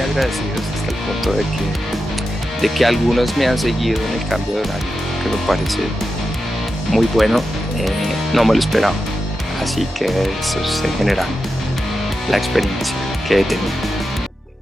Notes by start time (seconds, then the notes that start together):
0.05 G#1 G#2 D#3
0.21 G#1 G#2 D#3, kick, crash
0.40 G#1 G#2 D#3
0.57 G#1 G#2 D#3, snare, crash
0.73 G#1 G#2 D#3
0.90 A#1 A#2 F3 A#3, kick, crash
1.24 G#1 G#2 D#3, kick, crash
1.41 G#1 G#2 D#3
1.58 G#1 G#2 D#3, crash
1.75 G#1 G#2 D#3, kick
1.92 G#1 G#2 D#3, snare, crash
2.09 G#1 G#2 D#3
2.26 crash
2.43 D#2 D#3 A#3 D#4, kick
2.59 crash
2.93 G#1 G#2 D#3, crash
3.12 G#1 G#2 D#3
3.28 F2 F3 C4, snare, crash
3.46 G#1 G#2 D#3
3.62 G#1 G#2 D#3, crash
3.96 G#1 G#2 D#3, kick, crash
4.13 G#1 G#2 D#3
4.31 crash
4.64 G#1 G#2 D#3, snare, crash
4.80 F1 F2 C3 F3, kick
4.99 crash
5.33 crash
5.50 G#1 G#2 D#3
5.66 G#1 G#2 D#3, kick, crash
5.83 G#1 G#2 D#3
6.01 G#1 G#2 D#3, snare, crash
6.17 G#1 G#2 D#3
6.34 A#1 A#2 F3 A#3, kick, crash
6.68 G#1 G#2 D#3, kick, crash
6.85 G#1 G#2 D#3
7.02 G#1 G#2 D#3, crash
7.20 G#2 D#3, kick
7.35 G#1 G#2 D#3, snare, crash
7.54 G#1 G#2 D#3
7.71 crash
7.87 D#2 D#3 A#3 D#4, kick
8.04 crash
8.38 G#1 G#2 D#3, crash
8.56 G#1 G#2 D#3
8.72 F2 F3 C4, snare, crash
8.89 G#1 G#2 D#3
9.06 G#1 G#2 D#3, crash
9.40 F1 F2 C3, kick, crash
9.57 F1 F2 C3
9.74 crash
10.08 F1 F2 C3, snare, crash
10.24 D#1 D#2 A#2 D#3, kick
10.42 crash
10.75 crash
10.93 F1 F2 C3
11.10 F1 F2 C3, kick, crash
11.26 F1 F2 C3
11.44 F1 F2 C3, snare, crash
11.60 F1 F2 C3
11.76 G#1 G#2 D#3 G#3, kick, crash
12.10 B1 B2 F#3 B3, kick, crash
12.46 crash
12.62 A#1 A#2 F3, kick
12.79 C2 C3 G3 C4, snare, crash
13.13 D#2 D#3 A#3, kick, crash
13.30 F1 F2 C3
13.47 A#1 A#2 F3, snare
13.64 F1 F2 C3, snare
13.81 G#1 G#2 D#3, snare
13.98 C2 C3 G3, snare
14.16 A#1 A#2 F3 A#3, kick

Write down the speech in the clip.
agradecidos hasta el punto de que, de que algunos me han seguido en el cambio de horario, que me parece muy bueno, eh, no me lo esperaba. Así que eso es en general la experiencia que he tenido.